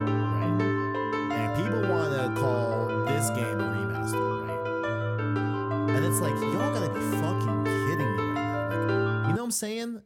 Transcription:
Already playing: A2 D4 A4 G6
0.07 G4 E6
0.24 C6
0.42 D4 E5 D6
0.59 G4 A4 A6
0.77 C6
0.94 A4 C5 B5
1.12 D4 A4 E6
1.30 A2 F5 E6
1.48 D5 F6
1.66 E4 B4 G6
1.83 G4 F6
2.01 D6
2.18 E4 G5 E6
2.36 G4 B4 B5
2.54 D6
2.71 B4 E5 B5
2.89 E4 B4 F6
3.07 F5 E6
3.24 D5 F6
3.42 E4 B4 G6
3.59 G4 F6
3.77 D6
3.95 E4 G5 E6
4.12 G4 B4 B5
4.31 D6
4.48 B4 E5 B5
4.65 E4 B4 F6
4.83 A2 D5 D6
5.01 B4 E6
5.18 D4 A4 G6
5.36 G4 E6
5.54 C6
5.71 D4 E5 D6
5.88 G4 A4 A6
6.07 C6
6.24 A4 C5 B5
6.42 D4 A4 E6
6.60 D5 D6
6.77 B4 E6
6.95 D4 A4 G6
7.12 G4 E6
7.30 C6
7.48 D4 E5 D6
7.65 G4 A4 A6
7.83 C6
8.00 A4 C5 B5
8.18 D4 A4 E6
8.36 A2 F5 E6
8.54 D5 F6
8.71 E4 B4 G6
8.89 G4 F6
9.06 D6
9.24 E4 G5 E6

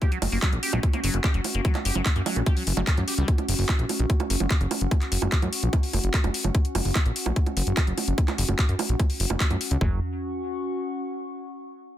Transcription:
Already playing: C#4 F#4 F#5 C#6
0.02 G4, kick, closed hi-hat
0.12 F#3, closed hi-hat
0.22 F#1, open hi-hat, high bongo
0.32 F#1 A#3, open hi-hat
0.42 F#3, kick, clap, closed hi-hat, high bongo
0.53 A#1 F#4, closed hi-hat
0.63 G4, open hi-hat
0.73 A#1 F#3, high bongo
0.83 kick, closed hi-hat
0.93 A#3, closed hi-hat, high bongo
1.04 F#1 F#3, open hi-hat
1.14 F#1 F#4, closed hi-hat
1.24 G4, kick, clap, closed hi-hat, high bongo
1.34 F#1 F#3, closed hi-hat
1.44 open hi-hat, high bongo
1.55 F#1 A#3, closed hi-hat
1.65 F#3, kick, closed hi-hat
1.75 F#4, clap, closed hi-hat, high bongo
1.85 F#1 G4, open hi-hat
1.95 F#1 F#3, high bongo
2.06 kick, clap, closed hi-hat
2.16 F#2 A#3, closed hi-hat
2.26 F#3, open hi-hat, high bongo
2.36 A#1 F#4, closed hi-hat
2.46 G4, kick, closed hi-hat, high bongo
2.57 F#3, open hi-hat
2.67 F#1, open hi-hat
2.77 F#1 F#3, closed hi-hat, high bongo
2.87 C#4, kick, clap, closed hi-hat
2.97 F#2 G4, closed hi-hat, high bongo
3.08 G4, open hi-hat
3.18 C#2 G3, closed hi-hat
3.28 kick, closed hi-hat
3.38 closed hi-hat, high bongo
3.48 F#1, open hi-hat
3.59 F#1, open hi-hat
3.69 kick, clap, high bongo
3.79 A#1, closed hi-hat
3.89 open hi-hat, high bongo
4.00 A#1, closed hi-hat
4.10 kick, closed hi-hat
4.20 closed hi-hat, high bongo
4.30 F#1, open hi-hat
4.40 F#1, closed hi-hat, high bongo
4.51 kick, clap, closed hi-hat
4.61 F#1, closed hi-hat
4.71 open hi-hat, high bongo
4.81 F#1, closed hi-hat
4.91 kick, closed hi-hat, high bongo
5.02 clap, closed hi-hat
5.12 F#1, open hi-hat
5.22 F#1, closed hi-hat, high bongo
5.32 kick, clap, closed hi-hat
5.42 F#2, closed hi-hat, high bongo
5.53 open hi-hat
5.63 A#1, closed hi-hat
5.73 kick, closed hi-hat, high bongo
5.83 open hi-hat
5.93 F#1, open hi-hat, high bongo
6.04 F#1, closed hi-hat
6.14 kick, clap, closed hi-hat
6.24 F#1, closed hi-hat, high bongo
6.34 open hi-hat
6.44 F#1, closed hi-hat, high bongo
6.55 kick, closed hi-hat
6.65 closed hi-hat
6.75 F#1, open hi-hat, high bongo
6.85 F#1, open hi-hat
6.95 kick, clap, closed hi-hat, high bongo
7.06 A#1, closed hi-hat
7.16 open hi-hat
7.26 A#1, closed hi-hat, high bongo
7.36 kick, closed hi-hat
7.46 closed hi-hat, high bongo
7.57 F#1, open hi-hat
7.67 F#1, closed hi-hat
7.77 kick, clap, closed hi-hat, high bongo
7.87 F#1, closed hi-hat
7.98 open hi-hat, high bongo
8.08 F#1, closed hi-hat
8.18 kick, closed hi-hat
8.28 clap, closed hi-hat, high bongo
8.38 F#1, open hi-hat
8.49 F#1, closed hi-hat, high bongo
8.59 kick, clap, closed hi-hat
8.69 F#2, closed hi-hat
8.79 open hi-hat, high bongo
8.89 A#1, closed hi-hat
9.00 kick, closed hi-hat, high bongo
9.10 open hi-hat
9.20 F#1, open hi-hat
9.30 F#1, high bongo
9.40 kick, clap, closed hi-hat
9.51 F#2, closed hi-hat, high bongo
9.61 open hi-hat
9.71 C#2, closed hi-hat
9.81 F#1 F#3 C#4, kick, floor tom
9.87 F#4
9.93 F#5
10.00 C#6

